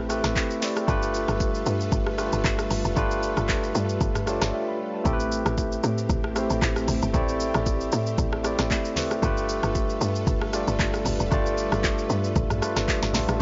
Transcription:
Already playing: A1 A3 C4 E4 G4 B4
0.09 A3 C4 E4 G4 B4, cross-stick, shaker
0.24 A1, cross-stick, snare, shaker
0.36 kick, clap, shaker
0.50 shaker
0.61 A3 C4 E4 G4 D5, snare, open hi-hat, shaker
0.76 cross-stick, shaker
0.87 G1 G3 A3 D4 F4 G4 A4 B4, kick, shaker
1.02 shaker
1.14 shaker
1.28 G1, cross-stick, shaker
1.40 kick, shaker
1.55 shaker
1.66 G2, shaker
1.80 shaker
1.92 G1, kick, shaker
2.07 cross-stick
2.18 A3 D4 F4 G4 B4, cross-stick, shaker
2.33 G1, shaker
2.44 G1, kick, clap, shaker
2.59 cross-stick, shaker
2.71 G1, open hi-hat, shaker
2.85 F1, shaker
2.96 G1 A3 D4 F4 G4 B4, kick, shaker
3.11 shaker
3.23 shaker
3.37 G1, cross-stick, shaker
3.49 kick, clap, shaker
3.63 shaker
3.75 G2, shaker
3.89 shaker
4.01 G1, kick, shaker
4.15 cross-stick, mid tom, shaker
4.26 A3 D4 F4 G4 C#5 A5, cross-stick, shaker
4.35 D5
4.41 G1, cross-stick, snare, shaker
4.54 D5 E5 G5
4.68 F5 B5
4.94 E5 A5
5.04 A1 A3 C4 E4 G4 A4, kick, low conga, shaker
5.13 B4
5.20 shaker
5.32 shaker
5.46 A1, cross-stick, shaker
5.58 kick, high bongo, shaker
5.72 shaker
5.83 A2, low bongo, shaker
5.98 shaker
6.09 A1, kick, low conga, shaker
6.24 cross-stick
6.35 A3 C4 E4 G4 C5, cross-stick, shaker
6.50 A1, low bongo, shaker
6.62 A1, kick, clap, high bongo, shaker
6.76 cross-stick, shaker
6.88 A1, open hi-hat, low bongo, low conga, shaker
7.02 G1, high bongo, shaker
7.13 A1 A3 C4 E4 G4 D5, kick, low conga, shaker
7.28 shaker
7.40 shaker
7.54 A1, cross-stick, shaker
7.66 kick, high bongo, shaker
7.81 shaker
7.92 A2, low bongo, shaker
8.07 shaker
8.18 A1, kick, low conga, shaker
8.33 cross-stick
8.44 A3 C4 E4 G4 D5, cross-stick, shaker
8.59 A1, cross-stick, snare, low bongo, shaker
8.71 kick, clap, high bongo, shaker
8.85 shaker
8.96 A3 C4 E4 G4 B4, snare, open hi-hat, low bongo, low conga, shaker
9.11 cross-stick, high bongo, shaker
9.22 G1 G3 A3 D4 F4 G4 A4 B4, kick, low conga, shaker
9.37 shaker
9.49 shaker
9.63 G1, cross-stick, shaker
9.75 kick, high bongo, shaker
9.90 shaker
10.01 G2, low bongo, shaker
10.15 shaker
10.27 G1, kick, low conga, shaker
10.41 cross-stick
10.53 A3 D4 F4 G4 D5, cross-stick, shaker
10.68 G1, low bongo, shaker
10.79 G1, kick, clap, high bongo, shaker
10.94 cross-stick, shaker
11.05 G1, open hi-hat, low bongo, low conga, shaker
11.20 F1, high bongo, shaker
11.31 G1 A3 D4 F4 G4 D5, kick, low conga, shaker
11.46 shaker
11.58 shaker
11.72 G1, cross-stick, shaker
11.84 kick, clap, high bongo, shaker
11.98 shaker
12.10 G2, low bongo, shaker
12.24 shaker
12.35 A1, kick, low conga, shaker
12.50 A1, cross-stick, mid tom, shaker
12.61 A3 D4 F4 G4 B4, cross-stick, shaker
12.76 G1, cross-stick, snare, low bongo, shaker
12.88 kick, clap, high bongo, shaker
13.03 G1, snare, shaker
13.13 A1 A3 D4 F4 G4 A4, snare, open hi-hat, low bongo, low conga, shaker
13.29 A1, cross-stick, high bongo, shaker

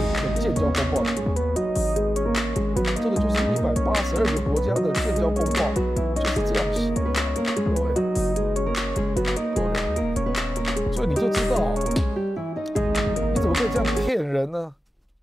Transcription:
Already playing: G#1 G#3 G#4 D#5, impact
0.16 clap
0.36 A#3 A#4, closed hi-hat
0.56 D#2 C#5, closed hi-hat
0.66 B3 B4
0.76 clap, closed hi-hat
0.96 A#3 A#4, closed hi-hat
1.06 clap
1.16 G#3 G#4, closed hi-hat
1.26 D#2
1.36 B4, closed hi-hat
1.56 F#3 F#4 D#5, closed hi-hat
1.75 G#1, open hi-hat
1.96 G#3 G#4, closed hi-hat
2.16 C#5, closed hi-hat
2.26 A#3 A#4
2.36 clap, closed hi-hat
2.56 G#1 G#3 G#4, closed hi-hat
2.76 G#1 F#3 F#4 B4, closed hi-hat
2.86 clap
2.96 A#3 A#4 D#5, closed hi-hat
3.16 B1 G#3 G#4 D#5, closed hi-hat
3.36 clap
3.46 B2
3.56 A#3 A#4, closed hi-hat
3.61 B1
3.76 B1 C#5, closed hi-hat
3.86 B3 B4
3.96 clap, closed hi-hat
4.16 A#3 A#4, closed hi-hat
4.26 clap
4.36 G#3 G#4, closed hi-hat
4.46 B1
4.56 B4, closed hi-hat
4.66 B2
4.76 F#3 F#4 D#5, closed hi-hat
4.95 B1, clap, open hi-hat
5.16 G#3 G#4, closed hi-hat
5.36 C#5, closed hi-hat
5.41 closed hi-hat
5.46 A#3 A#4, closed hi-hat
5.51 closed hi-hat
5.56 G#3 G#4, clap, closed hi-hat
5.76 B1 F#3 F#4 B4, closed hi-hat
5.96 B1 E3 E4, closed hi-hat
6.16 D#4 C#5 D#5, closed hi-hat
6.26 clap
6.36 F#1 G#3 G#4 D#5, closed hi-hat
6.56 clap
6.76 A#3 A#4, closed hi-hat
6.96 C#2 C#5, closed hi-hat
7.05 B3 B4
7.16 clap, closed hi-hat
7.36 A#3 A#4, closed hi-hat
7.46 clap
7.56 G#3 G#4, closed hi-hat
7.66 C#2
7.76 B4, closed hi-hat
7.96 F#3 F#4 D#5, closed hi-hat
8.15 F#1, open hi-hat
8.36 G#3 G#4, closed hi-hat
8.56 C#5, closed hi-hat
8.66 A#3 A#4
8.76 clap, closed hi-hat
8.96 F#1 G#3 G#4, closed hi-hat
9.16 F#1 F#3 F#4 B4, closed hi-hat
9.26 clap
9.36 A#3 A#4 D#5, closed hi-hat
9.56 D#1 G#3 G#4 D#5, closed hi-hat
9.76 clap
9.86 D#2
9.96 A#3 A#4, closed hi-hat
10.01 D#1
10.16 D#1 C#5, closed hi-hat
10.26 B3 B4
10.36 clap, closed hi-hat
10.56 A#3 A#4, closed hi-hat
10.66 clap
10.76 G#3 G#4, closed hi-hat
10.86 D#1
10.96 B4, closed hi-hat
11.06 D#2
11.16 G3 G4 D#5, closed hi-hat
11.35 D#1, clap, open hi-hat
11.56 G#3 G#4, closed hi-hat
11.76 C#5, closed hi-hat
11.81 closed hi-hat
11.86 A#3 A#4, closed hi-hat
11.91 closed hi-hat
11.96 G#3 G#4, kick, snare
12.16 G3 G4
12.36 E3 E4
12.56 D#4 D#5
12.75 G#1 G#3 G#4 D#5 F#5 G#5, closed hi-hat, impact
12.96 clap, closed hi-hat
13.06 G#1
13.16 A#3 A#4, closed hi-hat
13.36 D#2 C#5, closed hi-hat
13.46 B3 B4
13.56 clap, closed hi-hat
13.76 G#1 A#3 A#4, closed hi-hat
13.86 clap
13.96 G#3 G#4, closed hi-hat

